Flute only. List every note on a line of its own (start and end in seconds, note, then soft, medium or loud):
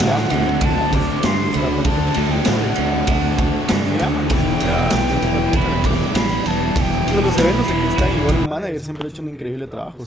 0.00 0.66 F#5 medium
0.64 0.95 A5 medium
0.94 1.25 D6 medium
1.24 1.57 C6 loud
1.56 1.85 B5 medium
1.85 2.32 A5 medium
2.31 2.47 G5 medium
2.46 3.69 F#5 medium
4.32 5.57 G5 medium
5.55 5.87 B5 loud
5.85 6.14 D6 medium
6.15 6.48 B5 loud
6.47 6.81 A5 medium
6.80 7.25 G5 medium
7.23 7.39 A5 medium
7.37 8.46 B5 medium